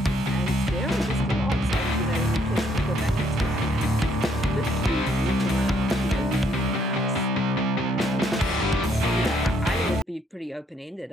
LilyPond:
<<
  \new Staff \with { instrumentName = "Analog synth pad" } { \time 4/4 \key c \major \tempo 4 = 144 r1 | r1 | r1 | r1 |
r1 | \key d \minor <d' a' e''>1 | }
  \new Staff \with { instrumentName = "Distorted electric guitar" } { \clef bass \time 4/4 \key c \major <c g>8 <c g>8 <c g>8 <c g>8 <c g>8 <c g>8 <c g>8 <c g>8 | <d, a, d>8 <d, a,>8 <d, a,>8 <d, a,>8 <d, a,>8 <d, a,>8 <d, a,>8 <d, a,>8 | <d, a,>8 <d, a,>8 <d, a,>8 <d, a,>8 <d, a,>8 <d, a,>8 <d, a,>8 <c g c'>8 | <c g>8 <c g>8 <c g>8 <c g>8 <c g>8 <c g>8 <c g>8 <c g>8 |
<c g>8 <c g>8 <c g>8 <c g>8 <c g>8 <c g>8 <c g>8 <c g>8 | \key d \minor <d, a, d>8 <g, d g>8 <d, a,>8 <bes, f bes>8 <d, a, d>8 <d, a,>8 <f, c f>8 <d, a,>8 | }
  \new Staff \with { instrumentName = "Overdriven electric guitar" } { \clef bass \time 4/4 \key c \major <c g>8 <c g>8 <c g>8 <c g>8 <c g>8 <c g>8 <c g>8 <c g>8 | <d, a, d>8 <d, a,>8 <d, a,>8 <d, a,>8 <d, a,>8 <d, a,>8 <d, a,>8 <d, a,>8 | <d, a,>8 <d, a,>8 <d, a,>8 <d, a,>8 <d, a,>8 <d, a,>8 <d, a,>8 <c g c'>8 | <c g>8 <c g>8 <c g>8 <c g>8 <c g>8 <c g>8 <c g>8 <c g>8 |
<c g>8 <c g>8 <c g>8 <c g>8 <c g>8 <c g>8 <c g>8 <c g>8 | \key d \minor <d, a, d>8 <g, d g>8 <d, a,>8 <bes, f bes>8 <d, a, d>8 <d, a,>8 <f, c f>8 <d, a,>8 | }
  \new Staff \with { instrumentName = "Overdriven electric guitar" } { \clef bass \time 4/4 \key c \major r1 | <d, a, d>1 | <d, a, d>2.~ <d, a, d>8 <c g c'>8~ | <c g c'>2.~ <c g c'>8 <c g c'>8~ |
<c g c'>2.~ <c g c'>8 r8 | \key d \minor <d, a, d>8 <g, d g>8 <d, a,>8 <bes, f bes>8 <d, a, d>8 <d, a,>8 <f, c f>8 <d, a,>8 | }
  \new Staff \with { instrumentName = "Fingered electric bass" } { \clef bass \time 4/4 \key c \major c,8 c,8 c,8 c,8 c,8 c,8 c,8 c,8 | d,,4 d,,8 d,,8 d,,8 d,,8 d,,8 d,,8 | d,,8 d,,8 d,,8 d,,8 d,,8 d,8 d,,8 c,8 | c,4 c,8 c,8 c,8 c,8 c,8 c,8 |
r1 | \key d \minor d,,8 g,,8 d,,8 bes,,8 d,,8 d,,8 f,,8 d,,8 | }
  \new DrumStaff \with { instrumentName = "Drums" } \drummode { \time 4/4 <hho bd>4 hho8 bd8 sn16 sn8 tommh16 toml8 tomfh16 tomfh16 | <hho bd>4 hho8 bd8 <hho sn>8 bd8 hho16 bd8. | <hho bd>4 hho8 bd8 <hho sn>8 bd8 hho8 bd8 | hho8. sn16 hho8 bd8 <hho sn>8 bd8 hho16 bd8. |
r4 r4 r4 sn8 sn16 sn16 | <cymc bd>8. bd16 hho4 <hho sn>8 bd8 <hho bd>4 | }
>>